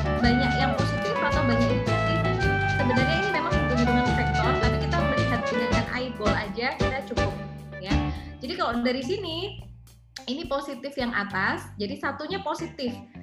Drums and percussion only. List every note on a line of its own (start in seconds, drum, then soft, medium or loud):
0.05 ride medium
0.05 low agogo medium
0.17 shekere soft
0.24 kick loud
0.24 ride medium
0.24 high conga medium
0.24 low conga medium
0.24 shekere medium
0.41 snare soft
0.41 ride medium
0.41 low agogo medium
0.51 low conga medium
0.51 shekere medium
0.61 ride medium
0.61 low conga soft
0.61 low agogo medium
0.78 snare medium
0.78 ride medium
0.78 low conga loud
0.78 shekere loud
0.90 low conga soft
0.97 ride soft
0.97 high conga loud
0.97 low agogo medium
1.05 low conga medium
1.05 shekere medium
1.16 ride medium
1.25 low conga soft
1.32 kick medium
1.32 ride medium
1.32 high conga medium
1.32 low conga medium
1.32 low agogo medium
1.32 shekere loud
1.50 ride medium
1.50 low agogo medium
1.50 shekere soft
1.60 low conga medium
1.60 shekere medium
1.69 ride medium
1.69 high conga loud
1.86 snare medium
1.86 ride medium
1.86 low conga medium
1.86 low agogo medium
1.86 shekere loud
1.98 shekere soft
2.06 ride medium
2.06 high conga loud
2.06 shekere soft
2.16 low conga medium
2.24 ride medium
2.24 low agogo medium
2.33 shekere soft
2.41 kick loud
2.41 ride medium
2.41 high conga medium
2.41 low conga medium
2.41 shekere loud
2.61 ride medium
2.61 low agogo medium
2.69 low conga medium
2.69 shekere medium
2.79 ride medium
2.79 high conga medium
2.79 low conga soft
2.79 low agogo medium
2.96 snare medium
2.96 ride medium
2.96 low conga loud
2.96 shekere loud
3.05 low conga soft
3.05 shekere soft
3.14 ride medium
3.14 high conga loud
3.14 low agogo medium
3.22 low conga medium
3.22 shekere medium
3.34 ride medium
3.44 low conga soft
3.51 kick medium
3.51 ride medium
3.51 high conga loud
3.51 low conga loud
3.51 low agogo medium
3.51 shekere loud
3.69 ride medium
3.69 low agogo medium
3.69 shekere soft
3.77 low conga medium
3.77 shekere medium
3.89 ride medium
3.89 high conga medium
4.05 snare loud
4.05 ride medium
4.05 low conga medium
4.05 low agogo medium
4.05 shekere loud
4.15 shekere soft
4.26 ride medium
4.26 high conga loud
4.26 shekere soft
4.34 low conga medium
4.34 shekere medium
4.44 ride medium
4.44 low agogo medium
4.54 shekere soft
4.63 kick medium
4.63 ride medium
4.63 high conga medium
4.63 low conga medium
4.63 shekere loud
4.81 ride medium
4.81 low agogo medium
4.90 low conga medium
4.90 shekere medium
4.98 ride medium
4.98 high conga medium
4.98 low conga soft
4.98 low agogo medium
5.17 snare medium
5.17 ride medium
5.17 low conga medium
5.17 shekere loud
5.27 low conga soft
5.35 ride medium
5.35 high conga medium
5.35 low agogo medium
5.45 low conga medium
5.45 shekere medium
5.54 ride medium
5.63 low conga soft
5.71 kick medium
5.71 snare medium
5.71 high conga loud
5.71 low agogo loud
5.71 shekere loud
6.25 kick medium
6.25 snare medium
6.25 high conga loud
6.25 low agogo loud
6.25 shekere loud
6.80 kick medium
6.80 snare medium
6.80 high conga loud
6.80 low agogo loud
6.80 shekere loud
7.17 kick medium
7.17 snare medium
7.17 high conga loud
7.17 low agogo loud
7.17 shekere loud
7.90 kick medium
7.90 floor tom medium
7.90 china medium
7.90 high conga medium
7.90 low agogo loud
7.90 shekere medium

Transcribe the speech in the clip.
banyak yang positif atau banyak yang negatif. Sebenarnya ini memang hitung-hitungan vektor, tapi kita melihat dengan eyeball aja kita cukup ya. Jadi kalau dari sini ini positif yang atas, jadi satunya positif.